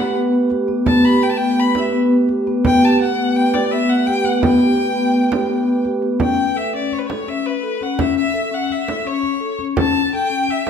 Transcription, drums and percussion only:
0.51 frame drum
0.68 frame drum
0.86 frame drum
1.04 frame drum
1.75 frame drum
2.29 frame drum
2.47 frame drum
2.65 frame drum
2.83 frame drum
3.54 frame drum
4.08 frame drum
4.24 frame drum
4.43 frame drum
4.61 frame drum
5.32 frame drum
5.85 frame drum
6.20 frame drum
6.56 frame drum
6.92 frame drum
7.10 frame drum
7.28 frame drum
7.81 frame drum
7.99 frame drum
8.34 frame drum
8.70 frame drum
8.88 frame drum
9.06 frame drum
9.23 frame drum
9.59 frame drum
9.77 frame drum
10.13 frame drum
10.49 frame drum

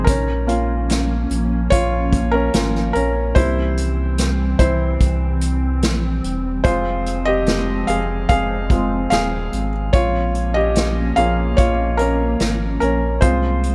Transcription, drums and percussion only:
0.07 kick, closed hi-hat
0.49 closed hi-hat
0.90 snare, closed hi-hat
1.31 closed hi-hat
1.72 kick, closed hi-hat
2.13 kick, closed hi-hat
2.54 snare, closed hi-hat
2.75 snare
2.95 closed hi-hat
3.36 kick, closed hi-hat
3.77 closed hi-hat
4.18 snare, closed hi-hat
4.59 kick, closed hi-hat
5.00 kick, closed hi-hat
5.41 closed hi-hat
5.82 snare, closed hi-hat
6.24 closed hi-hat
6.65 kick, closed hi-hat
7.06 closed hi-hat
7.46 snare, closed hi-hat
7.88 closed hi-hat
8.29 kick, closed hi-hat
8.70 kick, closed hi-hat
9.11 snare, closed hi-hat
9.53 closed hi-hat
9.94 kick, closed hi-hat
10.35 closed hi-hat
10.75 snare, closed hi-hat
11.17 closed hi-hat
11.58 kick, closed hi-hat
11.99 closed hi-hat
12.40 snare, closed hi-hat
12.81 closed hi-hat
13.22 kick, closed hi-hat
13.64 closed hi-hat

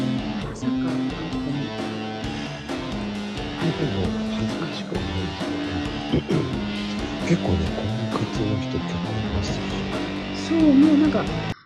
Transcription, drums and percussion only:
0.19 kick
0.42 kick, open hi-hat
0.87 snare, open hi-hat
1.10 kick
1.33 kick, open hi-hat
1.78 snare, open hi-hat
2.24 kick, crash
2.46 ride
2.69 snare, clap, ride
2.92 kick, ride
3.15 ride
3.37 kick, ride
3.59 snare, clap, ride
3.82 ride
4.04 kick, ride
4.26 ride
4.49 snare, clap, ride
4.73 ride
4.95 kick, ride
5.18 ride
5.40 snare, clap, ride
5.64 ride
5.85 kick, crash
6.09 ride
6.31 snare, clap, ride
6.53 kick, ride
6.75 ride
6.99 kick, ride
7.21 snare, clap, ride
7.44 ride
7.66 kick, ride
7.89 ride
8.12 snare, clap, ride
8.35 kick, ride
9.03 snare
9.15 high tom
9.26 mid tom
9.36 floor tom
9.47 kick, crash
9.70 kick, crash
9.93 snare, clap, crash
10.16 crash
10.38 crash
10.60 kick, crash
10.82 snare, clap, crash
11.04 kick, snare, crash
11.27 kick, crash

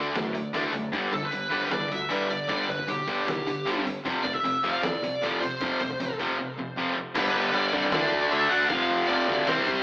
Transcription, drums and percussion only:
0.15 snare, open hi-hat
0.35 open hi-hat
0.54 snare, open hi-hat
0.73 floor tom, open hi-hat
0.93 kick, open hi-hat
1.13 kick, open hi-hat
1.23 kick
1.32 open hi-hat
1.52 kick, open hi-hat
1.71 snare, open hi-hat
1.92 open hi-hat
2.11 snare, open hi-hat
2.30 open hi-hat
2.49 kick, open hi-hat
2.69 kick, open hi-hat
2.79 kick
2.88 open hi-hat
3.08 kick, open hi-hat
3.28 snare, open hi-hat
3.48 open hi-hat
3.67 open hi-hat
3.87 open hi-hat
4.06 kick, open hi-hat
4.25 kick, open hi-hat
4.35 kick
4.45 open hi-hat
4.64 kick, open hi-hat
4.83 snare, open hi-hat
5.04 open hi-hat
5.23 snare, open hi-hat
5.43 open hi-hat
5.61 kick, open hi-hat
5.80 kick, open hi-hat
5.90 kick
6.00 open hi-hat
6.19 kick, open hi-hat
7.15 kick, crash
7.54 crash
7.73 kick
7.84 snare
7.92 snare, crash
8.12 kick
8.31 crash
8.70 kick, crash
9.09 crash
9.28 kick
9.38 snare
9.47 snare, crash
9.67 kick

